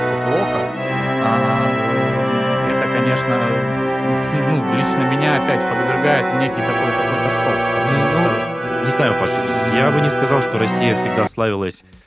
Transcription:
Already playing: B1 B2 A3 D#4 F#4 B4
0.18 D#5
0.68 C2 C3 G3 C4 E4 E5
2.14 D5
2.62 C5
3.56 G4
4.53 A1 A2 F#3 C4 F#4 A4
5.52 B4
6.47 A#1 A#2 E3 E4 G4 C#5
8.47 B1 B2 E3 E4 G4 B4
10.48 B1 B2 F#3 D#4 F#4 C5
10.74 D#5
10.99 E5

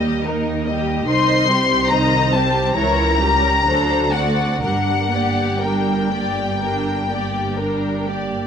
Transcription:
Already playing: D#2 G3 A#3 G4 D#5
0.25 A#3 D#4 A#4
0.67 G3 A#3 G4 D#5
1.07 C2 D#3 D#4 C5 D#5 C6
1.48 G3 C4 G4 C5
1.90 D#3 D#4 C5 D#5 A#5
2.33 G3 C4 G4 C5 A5
2.76 C#2 E3 E4 A#4 C#5 A#5
3.20 G3 C#4 G4 A#4
3.66 D2 F#3 D4 A4 C5
4.13 A3 C4 F#4 D5 F#5
4.62 G1 G2 G3 D4 A#4 F#5
5.12 A#3 G4 D5
5.61 G3 D4 A#4 G5
6.11 A#3 G4 D5
6.61 G3 D4 A#4
7.10 A#3 G4 D5
7.58 G3 D4 A#4
8.06 A#3 G4 D5

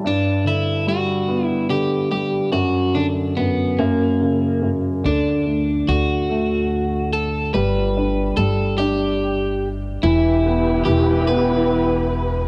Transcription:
0.04 G2 D4
0.45 D3 E4
0.87 G3 F#4
1.29 B3
1.46 E4
1.69 D3 G4
2.11 G3 G4
2.52 F#2 F#4
2.94 D3 D4
3.37 F#2 B3
3.79 F#2 A#3
4.21 C#3
4.62 F#2
5.04 D2 D3 D4
5.46 A3
5.88 D2 D3 F#4
6.30 A3
7.13 A4
7.54 G1 G3 B4
7.97 D4
8.37 G1 G3 A4
8.78 D4 G4
10.03 E1 E3 E4 G4 B4
10.46 B3
10.85 E1 E3 G4
11.27 B3 B4

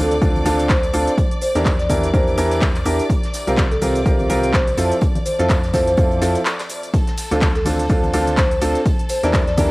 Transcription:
Already playing: D2 D3 C4 D4 F4 A4 D5 D6
0.11 closed hi-hat, tambourine, shaker
0.21 D2 D3 C4 D4 F4 A4, kick, closed hi-hat, tambourine, shaker
0.36 tambourine, high conga, shaker
0.45 D2 D3 C4 D4 F4 A4, closed hi-hat, open hi-hat, tambourine, high conga, shaker
0.59 closed hi-hat, tambourine, shaker
0.69 C5, kick, snare, clap, closed hi-hat, tambourine, shaker
0.83 closed hi-hat, tambourine, shaker
0.93 D2 C4 D4 F4 A4, closed hi-hat, open hi-hat, tambourine, shaker
1.07 closed hi-hat, tambourine, shaker
1.18 kick, closed hi-hat, tambourine, shaker
1.31 closed hi-hat, shaker
1.41 C5, closed hi-hat, open hi-hat, tambourine, shaker
1.55 E2 E3 D4 E4 G4 A#4 D5, snare, closed hi-hat, tambourine, shaker
1.65 kick, snare, clap, closed hi-hat, tambourine, shaker
1.79 D5, snare, closed hi-hat, shaker
1.90 E2 E3 D4 E4 G4 A#4 D5, kick, closed hi-hat, open hi-hat, tambourine, high conga, shaker
2.03 snare, closed hi-hat, tambourine, shaker
2.13 E2 E3 D4 E4 G4 A#4 C5, kick, closed hi-hat, tambourine, shaker
2.27 tambourine, shaker
2.38 E2 E3 D4 E4 G4 A#4, closed hi-hat, open hi-hat, tambourine, shaker
2.51 snare, closed hi-hat, tambourine, shaker
2.61 kick, snare, clap, closed hi-hat, tambourine, shaker
2.75 clap, closed hi-hat, tambourine, shaker
2.85 E2 D4 E4 G4 A#4, closed hi-hat, open hi-hat, tambourine, shaker
2.99 closed hi-hat, tambourine, shaker
3.10 kick, closed hi-hat, tambourine, shaker
3.23 snare, closed hi-hat, shaker
3.34 snare, closed hi-hat, open hi-hat, tambourine, shaker
3.47 C2 C3 C4 F4 G4 A#4, closed hi-hat, tambourine, shaker
3.57 kick, snare, clap, closed hi-hat, tambourine, shaker
3.71 A4, snare, closed hi-hat, shaker
3.81 C2 C3 C4 F4 G4 A#4, open hi-hat, tambourine, high conga, shaker
3.95 closed hi-hat, tambourine, shaker
4.06 C2 C3 C4 F4 G4 A#4, kick, closed hi-hat, tambourine, shaker
4.19 tambourine, high conga, shaker
4.29 C2 C3 C4 F4 G4 A#4, closed hi-hat, open hi-hat, tambourine, high conga, shaker
4.43 closed hi-hat, tambourine, shaker
4.54 C5, kick, snare, clap, closed hi-hat, tambourine, shaker
4.67 closed hi-hat, tambourine, shaker
4.77 F2 F3 C4 E4 F4 A4, closed hi-hat, open hi-hat, tambourine, shaker
4.91 closed hi-hat, tambourine, shaker
5.01 kick, closed hi-hat, tambourine, shaker
5.15 closed hi-hat, tambourine, high conga, shaker
5.26 C5, closed hi-hat, open hi-hat, tambourine, shaker
5.38 F2 F3 C4 E4 F4 A4, snare, closed hi-hat, tambourine, shaker
5.49 kick, snare, clap, closed hi-hat, tambourine, shaker
5.63 snare, closed hi-hat, tambourine, shaker
5.73 F2 F3 C4 E4 F4 A4 C5, kick, snare, closed hi-hat, open hi-hat, tambourine, high conga, shaker
5.87 C5, snare, closed hi-hat, tambourine, shaker
5.97 F2 F3 C4 E4 F4 A4, kick, closed hi-hat, tambourine, shaker
6.11 tambourine, shaker
6.21 F2 F3 C4 E4 F4 A4, snare, closed hi-hat, open hi-hat, tambourine, shaker
6.35 snare, closed hi-hat, tambourine, shaker
6.45 snare, clap, closed hi-hat, tambourine, shaker
6.59 snare, clap, closed hi-hat, tambourine, shaker
6.69 closed hi-hat, open hi-hat, tambourine, shaker
6.83 closed hi-hat, tambourine, shaker
6.93 A4 A5, kick, closed hi-hat, ride, tambourine, shaker
7.07 snare, closed hi-hat, shaker
7.17 snare, closed hi-hat, open hi-hat, ride, tambourine, shaker
7.31 D2 D3 C4 D4 F4 A4, closed hi-hat, tambourine, shaker
7.41 kick, snare, clap, closed hi-hat, ride, tambourine, shaker
7.55 A4, snare, closed hi-hat, shaker
7.65 D2 D3 C4 D4 F4 A4, open hi-hat, ride, tambourine, high conga, shaker
7.79 closed hi-hat, tambourine, shaker
7.89 D2 D3 C4 D4 F4 A4, kick, closed hi-hat, ride, tambourine, shaker
8.03 tambourine, high conga, shaker
8.14 D2 D3 C4 D4 F4 A4, closed hi-hat, open hi-hat, ride, tambourine, high conga, shaker
8.27 closed hi-hat, tambourine, shaker
8.37 C5, kick, snare, clap, closed hi-hat, ride, tambourine, shaker
8.51 closed hi-hat, tambourine, shaker
8.62 D2 C4 D4 F4 A4, closed hi-hat, open hi-hat, ride, tambourine, shaker
8.75 closed hi-hat, tambourine, shaker
8.86 kick, closed hi-hat, ride, tambourine, shaker
8.99 closed hi-hat, shaker
9.09 C5, closed hi-hat, open hi-hat, ride, tambourine, shaker
9.23 E2 E3 D4 E4 G4 A#4 D5, snare, closed hi-hat, tambourine, shaker
9.33 kick, snare, clap, closed hi-hat, ride, tambourine, shaker
9.47 D5, snare, closed hi-hat, shaker
9.57 E2 E3 D4 E4 G4 A#4 D5, kick, closed hi-hat, open hi-hat, ride, tambourine, high conga, shaker

